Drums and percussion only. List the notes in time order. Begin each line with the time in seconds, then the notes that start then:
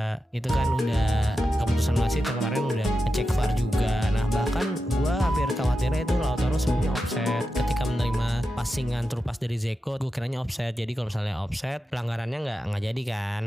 0.49 kick, shaker
0.64 shaker
0.79 cross-stick, closed hi-hat, shaker
0.93 kick, shaker
1.08 shaker
1.23 shaker
1.38 kick, cross-stick, closed hi-hat, shaker
1.52 shaker
1.67 shaker
1.82 shaker
1.96 kick, closed hi-hat, shaker
2.11 shaker
2.26 clap, shaker
2.41 shaker
2.55 closed hi-hat, shaker
2.70 cross-stick, shaker
2.85 shaker
2.99 shaker
3.14 closed hi-hat, shaker
3.29 kick, shaker
3.43 cross-stick, shaker
3.58 shaker
3.73 kick, closed hi-hat, shaker
3.88 shaker
4.02 kick, shaker
4.17 shaker
4.32 closed hi-hat, shaker
4.46 cross-stick, shaker
4.61 cross-stick, clap, shaker
4.76 shaker
4.91 closed hi-hat, shaker
5.05 shaker
5.20 kick, shaker
5.35 shaker
5.50 cross-stick, closed hi-hat, shaker
5.64 kick, shaker
5.79 shaker
5.94 shaker
6.08 kick, cross-stick, closed hi-hat, shaker
6.23 shaker
6.38 shaker
6.53 shaker
6.67 kick, closed hi-hat, shaker
6.82 shaker
6.96 clap, shaker
7.11 shaker
7.26 closed hi-hat, shaker
7.41 cross-stick, shaker
7.55 shaker
7.70 shaker
7.85 closed hi-hat, shaker
7.99 kick, shaker
8.14 cross-stick, shaker
8.28 shaker
8.43 kick, cross-stick, closed hi-hat, shaker
8.58 shaker
8.73 kick, shaker
8.88 shaker
9.02 closed hi-hat, shaker
9.17 kick, cross-stick, shaker
9.32 high tom, shaker
9.46 mid tom, shaker
9.61 closed hi-hat, mid tom, shaker
9.76 floor tom, shaker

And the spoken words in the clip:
itu kan udah keputusan wasit yang kemarin udah ngecek VAR juga. Nah bahkan gua hampir khawatirnya itu Lautaro sebelumnya offset. Ketika menerima passingan terupas dari Zeko gue kiranya offset. Jadi kalau misalnya offset pelanggarannya nggak nggak jadi kan?